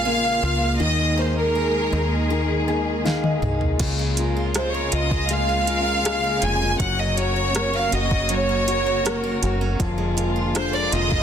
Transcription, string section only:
0.00 0.77 C#3 medium
0.00 0.77 G#3 medium
0.00 3.76 A#3 medium
0.00 0.77 F4 medium
0.79 3.77 D#3 medium
0.79 3.77 G#3 medium
0.79 3.77 G#4 medium
3.81 9.77 C#3 medium
3.81 6.78 G#3 medium
3.81 11.22 A#3 medium
3.81 6.78 F4 medium
6.79 9.77 F#3 medium
6.79 9.77 F#4 medium
9.81 11.22 D3 medium
9.81 11.22 G#3 medium
9.81 11.22 F4 medium

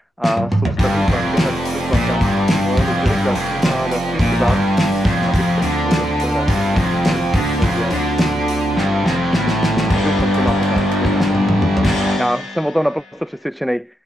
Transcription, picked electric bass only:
0.79 1.05 G1 medium
1.08 1.88 F1 medium
1.93 2.19 A#1 medium
2.21 2.73 G1 medium
2.77 3.04 F1 loud
3.06 3.32 G1 medium
3.34 4.15 F1 medium
4.19 4.46 A#1 medium
4.48 5.01 G1 medium
5.04 5.31 F1 medium
5.33 5.60 F1 medium
5.62 6.43 D2 loud
6.48 6.74 G1 medium
6.77 7.29 F1 medium
7.33 7.60 D2 loud
7.62 7.89 F1 medium
7.91 8.72 D2 medium
8.76 9.02 G1 medium
9.04 9.31 F1 medium
9.33 9.86 A1 medium
9.90 11.74 G1 medium
11.84 12.09 G1 medium

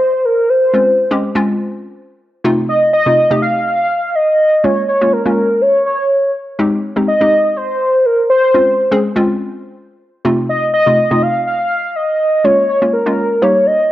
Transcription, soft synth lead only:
0.00 0.27 C5 loud
0.25 0.51 A#4 medium
0.49 1.23 C5 loud
2.69 2.92 D#5 loud
2.93 3.39 D#5 loud
3.42 3.65 F5 loud
3.66 4.17 F5 loud
4.15 4.65 D#5 loud
4.64 4.88 C#5 loud
4.88 5.14 C#5 medium
5.13 5.63 A#4 medium
5.61 5.85 C#5 medium
5.86 6.31 C#5 medium
7.08 7.58 D#5 loud
7.56 8.07 C5 loud
8.05 8.29 A#4 medium
8.30 8.99 C5 loud
10.49 10.72 D#5 loud
10.74 11.24 D#5 loud
11.23 11.46 F5 loud
11.47 11.97 F5 loud
11.96 12.46 D#5 loud
12.44 12.68 C#5 loud
12.69 12.80 C#5 medium
12.93 13.44 A#4 medium
13.42 13.68 C#5 medium
13.66 13.91 D#5 medium

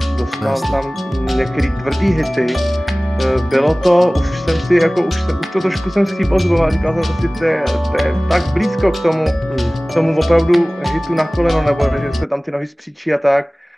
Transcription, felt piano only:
0.62 1.29 A5 loud
1.27 1.88 F#5 medium
2.23 2.53 E5 loud
2.55 3.87 D5 loud
3.81 4.42 C#5 medium
7.66 8.65 D5 medium
8.62 9.22 B4 medium
9.26 9.86 C#5 loud
9.89 10.19 D5 medium
10.21 10.87 E5 medium
10.84 11.51 A5 loud
11.48 11.82 F#5 medium
11.80 12.24 E5 loud

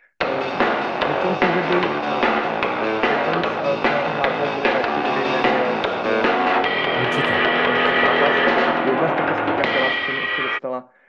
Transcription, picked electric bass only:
0.21 0.36 F#1 medium
0.43 0.57 F#1 medium
0.63 0.77 C#2 medium
0.83 0.97 F#1 medium
1.02 1.31 F#1 medium
1.42 1.57 E1 medium
1.63 1.77 C#2 medium
1.83 1.97 D2 medium
2.02 2.17 D2 medium
2.23 2.37 D2 medium
2.43 2.57 A1 medium
2.63 2.77 B1 medium
2.82 2.97 A2 medium
3.04 3.32 G#1 medium
3.43 3.58 A1 medium
3.62 3.77 A1 medium
3.83 3.97 E1 medium
4.03 4.18 A1 medium
4.24 4.52 A1 medium
4.63 4.78 F#1 medium
4.84 4.99 D2 medium
5.04 5.19 D2 medium
5.24 5.39 D2 medium
5.44 5.58 D2 medium
5.64 5.79 A1 medium
5.84 5.99 B1 medium
6.04 6.19 A2 medium
6.23 6.53 F#2 medium
6.64 9.54 E1 loud
9.64 9.81 E1 medium

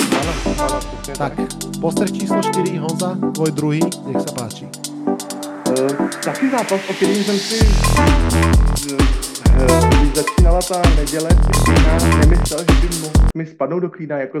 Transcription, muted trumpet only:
0.58 0.65 D4 medium
0.69 0.77 D4 medium
2.30 2.40 E4 medium
2.43 2.50 A4 medium
2.53 2.61 A4 medium
7.97 8.03 D4 loud
8.07 8.15 D4 medium
9.69 9.79 E4 loud
9.81 9.88 A4 medium
9.92 10.00 A4 medium

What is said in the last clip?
Ano. Ano, ano, přesně tak. Tak, postreh číslo 4, Honza, tvoj druhý, nech sa páči. Uh, taky zápas, o kterým jsem si, když začínala ta neděle pě- pěkná, nemyslel, že by mohl mi spadnout do klína jako